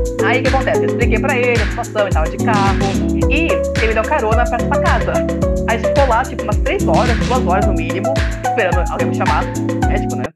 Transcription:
Already playing: fm electric piano A2 G#3 B3 C#4 E4, synth pluck B4
0.06 shaker
0.18 fm electric piano A2 A3 B3 C#4 E4, synth pluck A4, cross-stick, shaker
0.33 shaker
0.47 kick, clap, shaker
0.61 cross-stick, shaker
0.74 fm electric piano A2 G#3 B3 C#4 F#4, synth pluck G#4, shaker
0.88 cross-stick, shaker
1.01 fm electric piano A2 G#3 B3 C#4 F#4, kick, shaker
1.16 shaker
1.29 shaker
1.43 cross-stick, shaker
1.56 kick, clap, shaker
1.71 shaker
1.84 shaker
1.99 cross-stick, shaker
2.12 kick, shaker
2.26 cross-stick, shaker
2.39 fm electric piano A2 G#3 B3 C#4 F#4, shaker
2.54 snare, shaker
2.67 kick, clap, shaker
2.81 cross-stick, snare, shaker
2.94 fm electric piano D2 F#3 A3 C#4 D#4, shaker
3.01 fm electric piano E4
3.09 shaker
3.22 synth pluck B4, kick, shaker
3.36 shaker
3.49 synth pluck C#5, cross-stick, shaker
3.64 shaker
3.77 kick, clap, shaker
3.91 shaker
4.04 cross-stick, shaker
4.19 shaker
4.32 synth pluck E5, kick, shaker
4.46 shaker
4.59 fm electric piano D2 C#3 F#3 A3 F#4, cross-stick, shaker
4.74 synth pluck D5, shaker
4.87 kick, clap, shaker
5.01 cross-stick, shaker
5.14 fm electric piano D2 F#3 A3 C#4 E4, synth pluck E5, shaker
5.29 cross-stick, shaker
5.41 fm electric piano D2 C#3 F#3 A3 F#4, synth pluck C#5, kick, shaker
5.56 shaker
5.69 shaker
5.84 synth pluck D5, cross-stick, shaker
5.97 kick, clap, shaker
6.11 shaker
6.24 shaker
6.39 cross-stick, shaker
6.52 kick, shaker
6.66 cross-stick, shaker
6.79 fm electric piano D2 C#3 F#3 A3 E4, shaker
6.94 snare, shaker
7.07 kick, clap, shaker
7.21 cross-stick, snare, shaker
7.34 fm electric piano D2 F#3 A3 C#4 F#4, shaker
7.50 shaker
7.56 synth pluck F#5
7.62 fm electric piano A2 G#3 B3 C#4 E4, synth pluck E5, kick, shaker
7.77 shaker
7.90 cross-stick, shaker
8.04 synth pluck E5, shaker
8.17 kick, clap, shaker
8.31 shaker
8.44 synth pluck F#5, cross-stick, shaker
8.59 shaker
8.72 synth pluck G#5, kick, shaker
8.86 shaker
8.99 fm electric piano A2 G#3 B3 C#4 F#4, cross-stick, shaker
9.14 shaker
9.27 synth pluck A5, kick, clap, shaker
9.41 cross-stick, shaker
9.55 fm electric piano A2 G#3 B3 C#4 E4, shaker
9.69 cross-stick, shaker
9.82 fm electric piano A2 G#3 B3 C#4 F#4, synth pluck F#5, kick, shaker
9.97 shaker
10.10 shaker

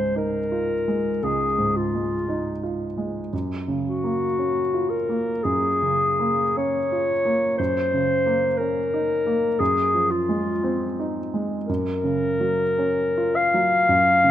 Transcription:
Already playing: grand piano C#2 G#2 G#3, clarinet C5
0.16 grand piano D#4, clarinet A#4
0.52 grand piano F4
0.88 grand piano G#3
1.23 grand piano C#2, clarinet G#4
1.58 grand piano G#2
1.76 clarinet F4
1.94 grand piano G#3
2.28 grand piano D#4
2.63 grand piano F4
2.98 grand piano G#3
3.33 grand piano F#2
3.68 grand piano C#3
3.85 clarinet F#4
4.04 grand piano A#3
4.39 grand piano C#4
4.74 grand piano F4
4.90 clarinet A#4
5.09 grand piano A#3
5.44 grand piano F#2, clarinet G#4
5.82 grand piano C#3
6.20 grand piano A#3
6.57 grand piano C#4, clarinet C#5
6.92 grand piano F4
7.25 grand piano A#3
7.58 grand piano F#2, clarinet C5
7.94 grand piano C#3
8.26 grand piano A#3
8.58 grand piano C#4, clarinet A#4
8.94 grand piano D#4
9.26 grand piano A#3
9.59 grand piano F#2, clarinet G#4
9.94 grand piano F3
10.11 clarinet F4
10.29 grand piano G#3
10.64 grand piano C4
10.99 grand piano D#4
11.34 grand piano G#3
11.67 grand piano F#2, clarinet A#4
12.04 grand piano C#3
12.40 grand piano F#3
12.78 grand piano C#4
13.17 grand piano F4
13.36 clarinet F5
13.54 grand piano F#3
13.89 grand piano F#2
14.24 grand piano C#3

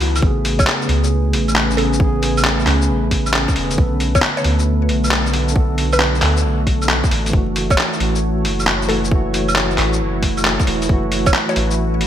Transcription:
Already playing: sub bass C#2, tine electric piano E3 A3 F#4, ambient pad A3 E4 F#4 B4
0.00 open hi-hat
0.16 tine electric piano C#3, open hi-hat, claves, shaker
0.22 sub bass A1, ambient pad A3 C#4 B4 G#5, tine electric piano B3, kick
0.27 tine electric piano G#4
0.45 open hi-hat, shaker
0.59 synth pluck C#5, kick, claves, shaker
0.67 clap
0.82 tine electric piano C#3, shaker
0.89 sub bass C#2, tine electric piano B3, open hi-hat
0.93 tine electric piano G#4
1.04 shaker
1.33 sub bass A1, open hi-hat
1.48 claves, shaker
1.56 clap
1.71 shaker
1.76 tine electric piano C#3 B3 G#4, synth pluck A4, open hi-hat
1.93 tine electric piano C#3, shaker
2.00 tine electric piano B3, kick
2.04 tine electric piano G#4
2.23 open hi-hat, shaker
2.37 claves, shaker
2.44 clap
2.59 tine electric piano C#3, shaker
2.67 sub bass C#2, tine electric piano B3, clap, open hi-hat
2.71 tine electric piano G#4
2.82 shaker
2.89 sub bass A1
3.11 kick, open hi-hat
3.26 claves, shaker
3.33 clap
3.48 kick, shaker
3.54 sub bass E1, tine electric piano C#3 B3, open hi-hat
3.58 tine electric piano G#4
3.71 tine electric piano D3, open hi-hat, shaker
3.78 sub bass B1, tine electric piano B3, ambient pad D4 F#4, kick
3.82 tine electric piano A4
4.00 open hi-hat, shaker
4.15 synth pluck C#5, kick, claves, shaker
4.22 clap
4.37 synth pluck C#5, shaker
4.41 sub bass D2, tine electric piano D3, open hi-hat
4.45 tine electric piano B3
4.49 tine electric piano A4
4.59 shaker
4.89 sub bass B1, open hi-hat
5.04 claves, shaker
5.11 clap
5.26 shaker
5.32 tine electric piano D3 B3 A4, open hi-hat
5.48 tine electric piano D3, shaker
5.56 tine electric piano B3, ambient pad A4, kick
5.60 tine electric piano A4
5.78 open hi-hat, shaker
5.93 synth pluck B4, claves, shaker
6.00 clap
6.15 tine electric piano D3, shaker
6.22 sub bass D2, tine electric piano B3, clap, open hi-hat
6.26 tine electric piano A4
6.37 shaker
6.44 sub bass B1
6.67 kick, open hi-hat
6.82 claves, shaker
6.89 clap
7.04 kick, shaker
7.11 sub bass A1, open hi-hat
7.26 tine electric piano E3, open hi-hat, shaker
7.33 sub bass F#1, tine electric piano A3, ambient pad E4 F#4 C#5, kick
7.37 tine electric piano F#4
7.56 open hi-hat, shaker
7.70 synth pluck C#5, kick, claves, shaker
7.78 clap
7.93 tine electric piano E3, shaker
8.00 sub bass A1, tine electric piano A3, open hi-hat
8.04 tine electric piano F#4
8.15 shaker
8.45 sub bass F#1, open hi-hat
8.60 claves, shaker
8.67 clap
8.82 shaker
8.87 tine electric piano E3 A3, synth pluck A4, open hi-hat
8.91 tine electric piano F#4
9.04 tine electric piano E3, shaker
9.11 tine electric piano A3 F#4, kick
9.34 open hi-hat, shaker
9.48 claves, shaker
9.56 clap
9.71 tine electric piano E3, shaker
9.78 sub bass A1, tine electric piano A3, clap, open hi-hat
9.82 tine electric piano F#4
9.93 shaker
10.00 sub bass F#1
10.23 kick, open hi-hat
10.37 claves, shaker
10.45 clap
10.60 kick, shaker
10.65 sub bass E1, tine electric piano E3 A3 F#4, open hi-hat
10.82 tine electric piano E3, open hi-hat, shaker
10.89 sub bass F#1, tine electric piano A3, ambient pad B4, kick
10.93 tine electric piano F#4
11.12 open hi-hat, shaker
11.26 synth pluck C#5, kick, claves, shaker
11.34 clap
11.49 tine electric piano E3, synth pluck C#5, shaker
11.55 sub bass A1, tine electric piano A3, open hi-hat
11.59 tine electric piano F#4
11.71 shaker
12.00 sub bass F#1, open hi-hat

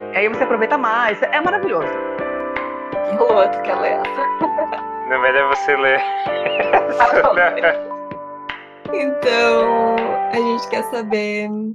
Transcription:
Already playing: 808-style bass G#2, grand piano G#3 D#4 F#4 A#4 C5
0.33 808-style bass G1, grand piano G3 D4 F4 A4 B4, kick, closed hi-hat
0.70 closed hi-hat
1.08 finger snap, closed hi-hat
1.26 grand piano D5 F5
1.45 808-style bass G2, grand piano B4 D5, kick
1.63 808-style bass C2, grand piano G4 B4, kick
1.81 grand piano C3 C4 D4 E4 B4, closed hi-hat
2.18 808-style bass C2, grand piano C3 C4 D4 E4 D5, kick
2.56 808-style bass E2, grand piano C6, finger snap, closed hi-hat
2.75 808-style bass C2
2.92 808-style bass C2, soft synth lead D5, grand piano G5, kick, closed hi-hat
3.29 808-style bass G1, grand piano G3 D4 F4 A4 B4, soft synth lead F5, kick, closed hi-hat
3.66 grand piano G3 D4 F4 A4 B4, soft synth lead G5, closed hi-hat
4.04 soft synth lead B5, finger snap, closed hi-hat
4.41 808-style bass D2, soft synth lead A5, kick
4.78 closed hi-hat
5.17 soft synth lead B5
5.52 soft synth lead G5, finger snap, closed hi-hat
5.89 soft synth lead G5, closed hi-hat
6.25 808-style bass G1, grand piano G3 D4 F4 A4 D5, soft synth lead D5, kick, closed hi-hat
6.62 grand piano G3 D4 F4 A4 B4, closed hi-hat
7.01 finger snap, closed hi-hat
7.37 808-style bass G1, kick
7.74 closed hi-hat
8.11 808-style bass G1, kick
8.49 finger snap, closed hi-hat
8.85 808-style bass G1, soft synth lead D5, kick, closed hi-hat
9.22 808-style bass G1, grand piano G3 G4 B4 C5 D5 E5, kick, closed hi-hat
9.59 grand piano G3 G4 B4 C5 D5 D#5, soft synth lead F5, closed hi-hat
9.68 grand piano G5
9.98 soft synth lead G5, finger snap, closed hi-hat
10.34 808-style bass G1, soft synth lead B5, kick
10.71 soft synth lead A5, closed hi-hat

